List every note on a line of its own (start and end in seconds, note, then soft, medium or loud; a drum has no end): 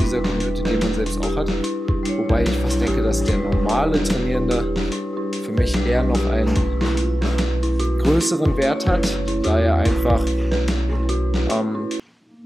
0.00 1.60 E1 medium
0.00 2.00 G3 medium
0.00 2.01 D4 medium
0.00 0.21 E4 medium
0.00 2.02 E4 medium
0.04 2.03 B4 medium
0.24 0.33 E4 medium
0.24 snare medium
0.40 closed hi-hat medium
0.65 0.81 B4 medium
0.65 snare soft
0.81 snare loud
0.81 closed hi-hat medium
1.06 1.21 E4 medium
1.06 closed hi-hat soft
1.23 1.46 G4 medium
1.23 closed hi-hat medium
1.48 snare soft
1.64 1.86 E4 medium
1.64 closed hi-hat medium
1.88 1.98 E4 medium
1.88 kick medium
2.03 3.23 G3 medium
2.03 3.24 D4 medium
2.03 3.25 E4 medium
2.03 closed hi-hat medium
2.09 3.26 C#5 medium
2.29 2.84 B1 medium
2.29 2.45 B4 medium
2.29 kick medium
2.46 snare loud
2.46 closed hi-hat medium
2.70 2.85 E4 medium
2.70 closed hi-hat soft
2.87 3.24 A1 medium
2.87 3.11 G4 medium
2.87 closed hi-hat medium
3.26 4.89 E1 medium
3.26 5.70 G3 medium
3.26 5.71 D4 medium
3.26 3.50 E4 medium
3.26 kick loud
3.26 closed hi-hat medium
3.31 5.72 E4 medium
3.31 5.73 B4 medium
3.52 3.62 E4 medium
3.52 kick medium
3.69 closed hi-hat medium
3.94 4.09 B4 medium
3.94 snare soft
4.10 snare loud
4.10 closed hi-hat medium
4.35 4.49 E4 medium
4.51 4.74 G4 medium
4.51 closed hi-hat medium
4.76 snare soft
4.92 5.14 E4 medium
4.92 closed hi-hat medium
5.17 5.26 E4 medium
5.33 closed hi-hat medium
5.57 6.53 B1 medium
5.57 5.73 B4 medium
5.57 kick medium
5.74 6.52 G3 medium
5.74 6.53 D4 medium
5.74 6.53 E4 medium
5.74 6.54 B4 medium
5.74 snare loud
5.74 closed hi-hat medium
5.99 6.14 E4 medium
6.15 6.39 G4 medium
6.15 snare soft
6.15 closed hi-hat medium
6.54 8.18 B1 medium
6.54 8.57 A3 medium
6.54 8.58 C#4 medium
6.54 6.79 E4 medium
6.54 kick loud
6.54 closed hi-hat medium
6.58 8.59 E4 medium
6.58 8.60 B4 medium
6.81 6.90 E4 medium
6.81 snare medium
6.97 closed hi-hat medium
7.21 7.38 B4 medium
7.21 snare soft
7.38 snare loud
7.38 closed hi-hat medium
7.63 7.78 E4 medium
7.63 closed hi-hat soft
7.80 8.03 F#4 medium
7.80 closed hi-hat medium
8.05 snare soft
8.21 8.43 E4 medium
8.21 closed hi-hat medium
8.45 8.55 E4 medium
8.45 kick medium
8.60 9.80 A3 medium
8.60 9.82 C#4 medium
8.60 9.82 E4 medium
8.60 closed hi-hat medium
8.66 9.84 C#5 medium
8.87 9.41 F#1 medium
8.87 9.02 B4 medium
8.87 kick medium
9.03 snare loud
9.03 closed hi-hat medium
9.28 9.43 E4 medium
9.28 closed hi-hat soft
9.44 9.82 E2 loud
9.44 9.67 F#4 medium
9.44 closed hi-hat medium
9.84 11.47 B1 loud
9.84 12.00 A3 medium
9.84 12.00 C#4 medium
9.84 10.07 E4 medium
9.84 kick loud
9.84 closed hi-hat medium
9.88 12.00 E4 medium
9.88 12.00 B4 medium
10.10 10.20 E4 medium
10.10 kick medium
10.27 closed hi-hat medium
10.51 10.67 B4 medium
10.51 snare soft
10.68 snare loud
10.68 closed hi-hat medium
10.92 11.07 E4 medium
11.09 11.32 F#4 medium
11.09 closed hi-hat medium
11.34 snare soft
11.50 11.72 E4 medium
11.50 closed hi-hat medium
11.75 11.84 E4 medium
11.91 closed hi-hat medium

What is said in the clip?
dieser Community, den man selbst auch hat. Wobei ich fast denke, dass der normale Trainierende für mich eher noch einen größeren Wert hat, da er einfach, ähm,